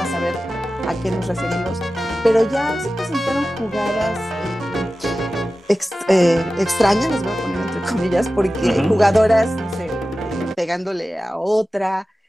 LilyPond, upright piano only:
\new Staff \with { instrumentName = "Upright piano" } { \time 4/4 \key bes \minor \tempo 4 = 205 <c c' c''>4 <f f' f''>8 <a a' a''>4 <c' c'' c'''>4 <bes bes' bes''>8~ | <bes bes' bes''>8 <des' des'' des'''>8 <f f' f''>8 <bes bes' bes''>4 <f f' f''>4 <des' des'' des'''>8 | <des des' des''>4 <ges ges' ges''>8 <bes bes' bes''>4 <des' des'' des'''>4 <f f' f''>8~ | <f f' f''>8 <c' c'' c'''>8 <ees ees' ees''>8 <f f' f''>4 <ees ees' ees''>4 <des' des'' des'''>8 |
<f' aes' bes'>8 r8 <f' aes' bes'>8 <f' aes' bes'>8 <f' aes' bes'>8 r4. | \key f \phrygian r8 <f f' a'>8 <c c' c''>8 <f f' a'>4 <f f' a'>4 <c c' c''>8 | <c c' c''>8 <f f' bes'>4 <c c' c''>4 <f f' bes'>8 <c c' c''>8 <c c' c''>8~ | <c c' c''>8 <e e' g'>8 <c c' c''>8 <e e' g'>4 <e e' g'>4 <c c' c''>8 |
<c c' c''>8 <f f' a'>4 <c c' c''>4 <f f' a'>8 <c c' c''>8 <c c' c''>8 | }